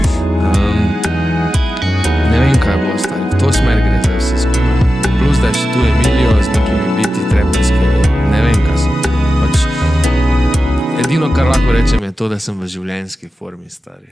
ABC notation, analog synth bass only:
X:1
M:4/4
L:1/16
Q:"Swing 16ths" 1/4=60
K:E
V:1 name="Analog synth bass" clef=bass
E,,4 E,,2 z F,, D,,2 E,, z2 F,, A,,,2 | B,,,4 B,,,2 z C,, B,,,2 C,, z2 D,, B,,,2 | C,,4 C,,2 z D,, B,,,2 C,, z2 D,, F,,,2 |]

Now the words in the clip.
um, ne vem, kaj bo stari, v to smer gre za vse skupaj. Mm -hmm. Plus, da je še tu Emilijo z nekimi biti treperskimi, ne vem, kaj se bo zgodilo. Pač, edino, kar lahko rečem, je to, da sem v življenjski formi stari.